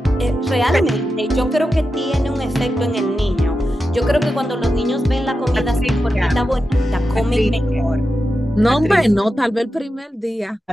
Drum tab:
CC |----------------|----------------|x---------------|
HH |xxxxxxxxxxxxxxxx|xxxxxxxxxxxxxxxx|----------------|
TB |x-xxx-xxx-xxx-xx|x-xxx-xxx-xxx-xx|----------------|
SD |----o-------o---|----o-------oo--|----------------|
BD |o-------o-o-----|o-----o-o-o---o-|o---------------|